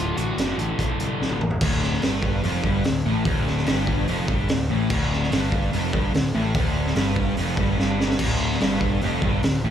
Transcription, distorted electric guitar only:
Already playing: D2 A2 D3
0.38 D2 A2 D3
1.62 D2
2.03 G2
2.43 F2
2.64 G2
2.85 D2
3.05 A2
3.26 D2
3.67 G2
4.09 F2
4.29 G2
4.50 D2
4.69 A2
4.91 D2
5.32 G2
5.72 F2
5.94 G2
6.14 D2
6.35 A2
6.55 D2
6.96 G2
7.37 F2
7.58 G2
7.79 G2
8.20 D2
8.61 G2
9.03 F2
9.23 G2
9.43 D2
9.64 A2

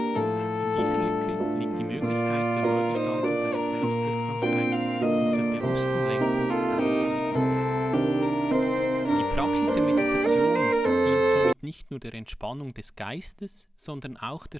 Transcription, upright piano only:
Already playing: G2 A#3 D4 G4
0.16 A2
0.78 A3 D4 F4
1.39 A3 D4 F4
2.02 A#2
2.63 F4 A#4 D5
3.23 D4 F4 A#4
3.83 A#2
4.42 D4 F4 A#4
5.01 D3 F4 A#4
5.63 C2
6.20 A#3 C4 D#4
6.77 C4 D#4 A#4
7.35 C2
7.92 D#3 C4 A#4
8.51 C4 D#4 A#4
9.09 G2
9.67 A#3 D4 A#4
10.25 A#3 D4 A#4
10.85 F2
11.44 C4 F4 A4

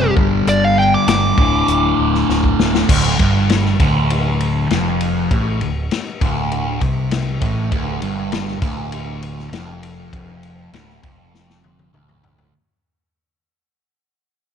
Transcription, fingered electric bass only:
Already playing: F#1
0.17 G1
0.47 G1
1.07 G1
1.38 D1
1.68 D1
1.99 D1
2.29 D1
2.59 D1
2.89 D1
3.20 G1
3.80 D1
4.71 F1
5.31 A1
5.62 D1
6.21 D1
6.82 C2
7.42 A1
7.72 D1
8.02 G1
8.62 D1
9.52 F1
10.13 F1
10.73 D1
11.04 F1
11.94 D1

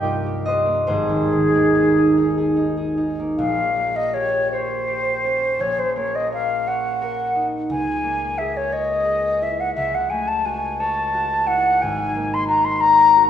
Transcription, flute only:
Already playing: G4
0.88 G#4
3.37 F5
3.95 D#5
4.13 C#5
4.51 C5
5.60 C#5
5.78 C5
5.95 C#5
6.14 D#5
6.33 F5
6.67 F#5
7.70 G#5
8.38 E5
8.56 C#5
8.72 D#5
9.42 E5
9.60 F#5
9.74 E5
9.94 F#5
10.09 G#5
10.27 A5
10.45 G#5
10.79 A5
11.46 F#5
11.81 G#5
12.33 C6
12.47 A#5
12.64 C6
12.80 A#5

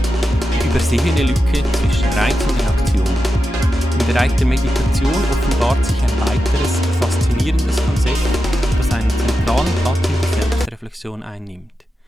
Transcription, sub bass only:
Already playing: A#1
0.61 D#2
1.28 A#1
1.36 A#1
1.93 G#1
2.31 A#1
2.41 F1
2.87 A#1
3.63 D#2
4.29 A#1
4.38 A#1
4.95 G#1
5.33 A#1
5.43 F1
5.51 C#2
5.89 C2
6.65 F2
7.31 C2
7.40 C2
7.96 A#1
8.34 C2
8.44 F#1
8.91 C2
9.66 F2
10.33 C2
10.42 C2

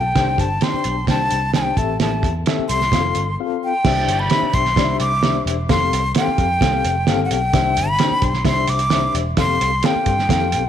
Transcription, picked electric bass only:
Already playing: B1
0.15 C2
0.38 G1
0.74 muted picked electric bass stroke
0.85 B1
1.07 C2
1.32 C2
1.77 A1
2.01 A1
2.23 E2
2.59 muted picked electric bass stroke
2.70 C2
2.92 F1
3.16 G1
3.85 C2
4.08 G1
4.42 muted picked electric bass stroke
4.54 B1
4.76 C2
5.00 C2
5.46 E1
5.70 F1
5.92 C2
6.28 muted picked electric bass stroke
6.38 F2
6.61 C2
6.84 F1
7.08 G1
7.31 B1
7.54 C2
7.77 G1
8.11 muted picked electric bass stroke
8.22 B1
8.45 C2
8.68 C2
9.15 E1
9.37 F1
9.61 C2
9.95 muted picked electric bass stroke
10.06 G2
10.29 F2
10.53 B1

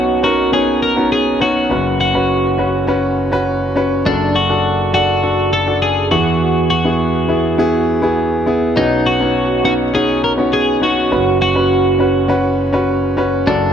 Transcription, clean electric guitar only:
Already playing: F#4
0.24 F#4
0.53 G#4
0.83 A#4
1.12 G#4
1.42 F#4
2.01 F#4
4.06 D4
4.36 F#4
4.94 F#4
5.53 A4
5.82 G#4
6.11 F#4
6.70 F#4
8.77 D#4
9.06 F#4
9.65 F#4
9.95 G#4
10.24 A#4
10.53 G#4
10.83 F#4
11.42 F#4
13.47 D4

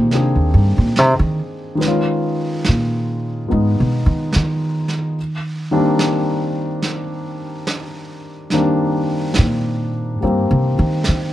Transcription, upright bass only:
Already playing: A#2
0.14 C3
0.35 D#2
0.54 G2
0.78 A#2
0.99 C3
1.19 D#3
2.68 A#2
3.52 G#2
3.80 B2
4.06 D#3
4.36 D#3
9.38 A#2
10.23 G2
10.51 C3
10.79 D#3
11.08 D#3

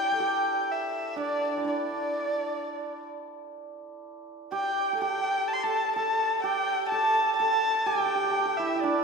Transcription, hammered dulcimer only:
Already playing: D4 E4 G4
0.12 A4
0.20 G4
1.16 D4
1.57 E4
1.65 D4
4.52 G4
4.93 A4
5.01 G4
5.64 A4
5.96 A4
6.44 G4
6.92 A4
7.40 A4
7.86 G4
7.95 G4
8.00 G4
8.06 G4
8.15 G4
8.24 G4
8.31 G4
8.39 G4
8.45 G4
8.59 E4
8.75 E4
8.83 D4

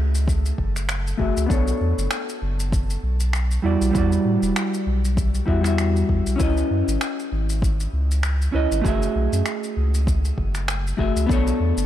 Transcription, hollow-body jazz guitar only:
Already playing: A3 F#4 G#4 E5
1.17 A3 F#4 G#4 E5
1.46 B3 D4
1.51 A4 C#5
3.62 G3 E4 F#4 D5
3.91 G3 E4
3.96 F#4 D5
5.46 G3 E4 F#4 E5
5.61 G3 E4
5.65 F#4 E5
6.36 C#4 E4
6.40 B4 D#5
8.52 C#4 E4 B4 D#5
8.81 A3 F#4
8.86 G#4 E5
10.97 A3 F#4 G#4 E5
11.26 B3 D4
11.31 A4 C#5

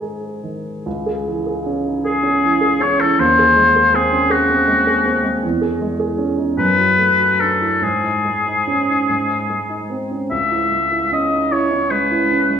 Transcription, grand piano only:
Already playing: G#2 D#3 D#4 G#5
0.00 G#4
0.44 D#3
0.86 C#2
1.06 G#4
1.26 E3
1.46 G#4
1.66 C#4
1.87 D#4
2.05 G#4
2.23 C#4
2.43 E3
2.61 G#4
2.80 C#4
3.00 E3
3.19 D#2
3.39 G#4
3.56 G#3
3.76 G#4
3.94 C4
4.12 C#4
4.30 G#4
4.50 C4
4.67 G#3
4.87 G#4
5.05 C4
5.23 G#3
5.43 E2
5.61 G#4
5.81 G#3
6.00 G#4
6.18 C#4
6.38 D#4
6.57 F#2
6.78 F#4
6.98 A3
7.19 F#4
7.40 D4
7.61 E4
7.81 G#2
8.04 D#4
8.25 G#3
8.47 D#4
8.67 C#4
8.88 D#4
9.09 G#2
9.30 D#4
9.50 G#3
9.69 D#4
9.90 C4
10.11 C#4
10.31 C#2
10.51 E4
10.71 G#3
10.92 E4
11.12 C#4
11.32 D#4
11.51 E4
11.71 C#4
11.90 G#3
12.11 E4
12.31 C#4
12.50 G#3

